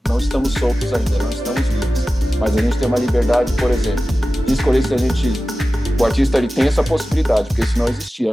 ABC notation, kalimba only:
X:1
M:4/4
L:1/16
Q:"Swing 16ths" 1/4=119
K:Bblyd
V:1 name="Kalimba"
z D z A, D z G C z D z A, D z F C | z D z A, D z G C z D z A, D z F C | z D z A, D z G C z D z A, D z F C | z16 |]